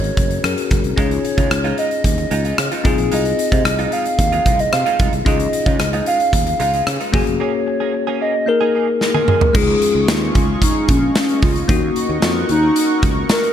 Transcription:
Already playing: G#1 C#4 F#4 G#4 A#4 C#5
0.04 closed hi-hat
0.17 F#1, kick, closed hi-hat
0.31 closed hi-hat
0.44 F#2 C#4 F#4 G#4 A#4, cross-stick, closed hi-hat
0.58 closed hi-hat
0.71 F#1, kick, closed hi-hat
0.84 C2, closed hi-hat
0.97 C#2 G#3 C#4 D#4 F4 G#4 C#5, kick, closed hi-hat
1.11 muted clean electric guitar stroke, closed hi-hat
1.24 muted clean electric guitar stroke, closed hi-hat
1.37 C#3 G#3 D#4 F4, kick, closed hi-hat
1.51 C#2, muted clean electric guitar stroke, cross-stick, closed hi-hat
1.64 G#3 D#4 F4, closed hi-hat
1.78 G#3 D#4 F4 D#5, closed hi-hat
1.91 closed hi-hat
2.04 D#2 D#5, muted clean electric guitar stroke, kick, closed hi-hat
2.18 muted clean electric guitar stroke, closed hi-hat
2.31 C#2 G#3 D#4 F4, closed hi-hat
2.45 G#3 D#4 F4, closed hi-hat
2.58 C#3, muted clean electric guitar stroke, cross-stick, closed hi-hat
2.72 G#3 D#4 F4, closed hi-hat
2.84 C2 G#3 C4 D#4 F4 G#4, kick, closed hi-hat
2.98 A#1, muted clean electric guitar stroke, closed hi-hat
3.12 C2 G#3 D#4 F4 D#5, closed hi-hat
3.25 muted clean electric guitar stroke, closed hi-hat
3.39 muted clean electric guitar stroke, closed hi-hat
3.52 C3 G#3 D#4 F4, kick, closed hi-hat
3.65 C2, muted clean electric guitar stroke, cross-stick, closed hi-hat
3.79 G#3 D#4 F4, closed hi-hat
3.92 G#3 D#4 F4 F5, closed hi-hat
4.05 F5, muted clean electric guitar stroke, closed hi-hat
4.19 D#2, muted clean electric guitar stroke, kick, closed hi-hat
4.32 G#3 D#4 F4, closed hi-hat
4.46 C2 G#3 D#4 F4, kick, closed hi-hat
4.59 D#5, muted clean electric guitar stroke, closed hi-hat
4.73 C3 F5, muted clean electric guitar stroke, cross-stick, closed hi-hat
4.86 G#3 D#4 F4, closed hi-hat
4.99 C2 G#3 D#4 F4, kick, closed hi-hat
5.13 C2, muted clean electric guitar stroke, closed hi-hat
5.25 C#2 G#3 C#4 D#4 F4 G#4 D#5, kick, closed hi-hat
5.40 muted clean electric guitar stroke, closed hi-hat
5.53 muted clean electric guitar stroke, closed hi-hat
5.66 C#3 G#3 D#4 F4, kick, closed hi-hat
5.79 C#2, muted clean electric guitar stroke, cross-stick, closed hi-hat
5.93 G#3 D#4 F4, closed hi-hat
6.06 G#3 D#4 F4 F5, closed hi-hat
6.20 muted clean electric guitar stroke, closed hi-hat
6.33 D#2 F5, muted clean electric guitar stroke, kick, closed hi-hat
6.47 muted clean electric guitar stroke, closed hi-hat
6.60 C#2 G#3 D#4 F4, closed hi-hat
6.73 G#3 D#4 F4, closed hi-hat
6.87 C#3, muted clean electric guitar stroke, cross-stick, closed hi-hat
7.00 G#3 D#4 F4, closed hi-hat
7.12 F#1 A#3 C#4 F#4 G#4, kick, open hi-hat
7.27 F1, muted clean electric guitar stroke, closed hi-hat
7.40 A#3 C#4 G#4 C#5
7.54 muted clean electric guitar stroke
7.67 muted clean electric guitar stroke
7.80 A#3 C#4 G#4
7.94 muted clean electric guitar stroke
8.07 A#3 C#4 G#4
8.21 A#3 C#4 G#4 D#5
8.34 muted clean electric guitar stroke
8.46 A#3 D#4 G#4 A#4, muted clean electric guitar stroke
8.61 A#3 D#4 G#4
8.74 A#3 D#4 G#4
8.88 muted clean electric guitar stroke
9.01 A#4, muted clean electric guitar stroke, snare
9.14 A#3 D#4 G#4, high tom
9.28 A#3 D#4 G#4, mid tom
9.41 muted clean electric guitar stroke, floor tom
9.53 C#2 G#3 C#4 D#4 F4 G#4 D#5 F5 C#6, kick, crash
9.82 closed hi-hat
9.95 C#2
10.08 D#2 F4, snare, closed hi-hat, tambourine
10.35 C#2, kick, closed hi-hat
10.62 D#4, kick, closed hi-hat
10.88 A#1 C#4, kick, closed hi-hat
11.15 C#4, snare, closed hi-hat, tambourine
11.29 closed hi-hat
11.42 C#2 F4, kick, open hi-hat
11.56 closed hi-hat
11.68 D#2 A#3 C#4 D#4 F#4 A#4 F#5 C#6, kick, closed hi-hat
11.96 closed hi-hat
12.09 D#2
12.22 F2 F4, snare, closed hi-hat, tambourine
12.49 D#2 D#4, closed hi-hat
12.76 closed hi-hat
13.03 C#2, kick, closed hi-hat
13.29 A#4, snare, closed hi-hat, tambourine
13.43 closed hi-hat

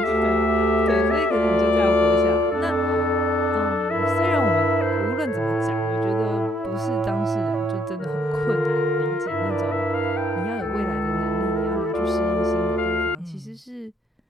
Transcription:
0.04 D2 G4 A4 E5
0.47 G4 A4
0.88 C#5
1.11 E5
1.29 D2 F4 A4 D5
1.71 F4 A4
2.51 F2 D4 A4
2.97 D4 A4
3.90 G2 E4 A#4 E5
4.35 E4 A#4
4.82 C5
5.27 A2 E4 A4 C#5
5.72 E4 A4
6.62 A2 C#5
7.06 E4 E5
7.54 C#5
7.98 D3 A#4
8.41 F4 A#4
9.28 G2 E4 A#4 E5
9.51 D5
9.72 E4 A#4 E5
9.95 F5
10.17 G5
10.59 C#2 A4
11.04 E4 A4
11.56 A#4
11.67 A4
11.77 G4
11.86 A4
11.92 D2 F4 A4 D5
12.35 F4 A4
12.78 F5

